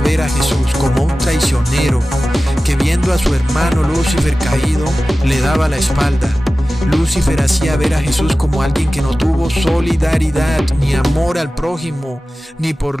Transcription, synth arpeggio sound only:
0.05 0.12 C#3 loud
0.17 0.24 B2 medium
0.40 0.47 C#3 loud
0.51 0.58 B2 medium
0.74 0.81 C#3 loud
0.86 0.92 B2 medium
1.09 1.15 C#3 loud
1.20 1.27 B2 medium
1.43 1.50 C#3 loud
1.55 1.61 B2 medium
1.78 1.84 C#3 loud
1.89 1.95 B2 medium
2.11 2.18 C#3 loud
2.23 2.30 B2 medium
2.46 2.53 C#3 loud
2.57 2.64 B2 medium
2.80 2.87 C#3 loud
2.92 2.98 B2 medium
3.15 3.19 G3 medium
3.26 3.31 B2 medium
3.49 3.53 B2 medium
3.61 3.65 F#3 medium
3.72 3.76 G3 medium
3.84 3.90 C#3 loud
3.95 4.02 B2 medium
4.07 4.11 G3 medium
4.18 4.24 C#3 loud
4.29 4.36 B2 medium
4.40 4.45 G3 medium
4.52 4.59 C#3 loud
4.63 4.70 B2 medium
4.75 4.79 G3 medium
4.86 4.93 C#3 loud
4.98 5.05 B2 medium
5.09 5.14 G3 medium
5.21 5.27 C#3 loud
5.32 5.39 B2 medium
5.44 5.48 G3 medium
5.55 5.62 C#3 loud
5.67 5.73 B2 medium
5.78 5.82 G3 medium
5.90 5.96 C#3 loud
6.01 6.08 B2 medium
6.13 6.17 G3 medium
6.24 6.31 C#3 loud
6.36 6.42 B2 medium
6.47 6.51 G3 medium
6.58 6.65 C#3 loud
6.70 6.76 B2 medium
6.81 6.86 G3 medium
6.92 6.99 C#3 loud
7.04 7.11 B2 medium
7.15 7.20 G3 medium
7.27 7.34 C#3 loud
7.38 7.45 B2 medium
7.50 7.54 G3 medium
7.61 7.68 C#3 loud
7.73 7.79 B2 medium
7.84 7.89 G3 medium
7.96 8.02 C#3 loud
8.07 8.14 B2 medium
8.19 8.23 G3 medium
8.30 8.37 C#3 loud
8.42 8.48 B2 medium
8.53 8.57 G3 medium
8.65 8.71 C#3 medium
8.76 8.82 B2 medium
8.87 8.92 G3 medium
8.99 9.05 C#3 loud
9.10 9.17 B2 medium
9.21 9.26 G3 medium
9.33 9.40 C#3 loud
9.44 9.51 B2 medium
9.56 9.60 G3 medium
9.67 9.74 C#3 loud
9.79 9.85 B2 medium
9.90 9.95 G3 medium
10.02 10.08 C#3 loud
10.13 10.20 B2 medium
10.25 10.29 G3 medium
10.36 10.43 C#3 loud
10.48 10.54 B2 medium
10.59 10.63 G3 medium
10.71 10.77 C#3 loud
10.82 10.89 B2 medium
10.93 10.98 G3 medium
11.05 11.26 B2 medium

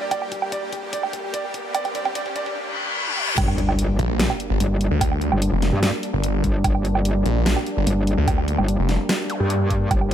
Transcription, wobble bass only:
3.38 3.97 G1 loud
4.60 4.89 G1 loud
5.32 5.51 G1 loud
5.73 5.91 G2 medium
6.44 6.63 G1 loud
6.64 7.24 G1 loud
7.87 8.16 G1 loud
8.59 8.77 G1 loud
9.40 9.89 G2 loud
9.91 10.14 G1 loud

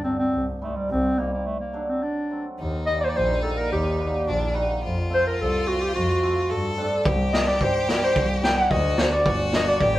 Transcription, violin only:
2.59 4.24 D#4 medium
4.26 4.55 D4 medium
4.54 4.82 D#4 medium
4.83 6.51 F4 loud
6.49 7.06 A4 loud
7.04 8.70 G4 loud
8.70 9.22 F#4 loud
9.26 9.82 F#4 loud
9.80 9.98 G4 loud

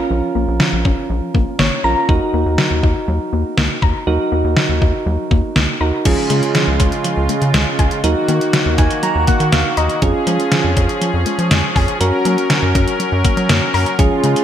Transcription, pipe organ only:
6.05 8.02 C#3 medium
6.05 8.02 G#3 medium
6.05 8.02 F4 medium
8.03 10.00 D#3 medium
8.03 10.00 A#3 medium
8.03 10.00 F#4 medium
10.02 11.99 F3 medium
10.02 13.95 C#4 medium
10.02 11.99 G#4 medium
12.01 13.97 F#3 medium
12.01 13.97 A#4 medium
13.99 14.43 C#3 medium
13.99 14.43 G#3 medium
13.99 14.43 F4 medium

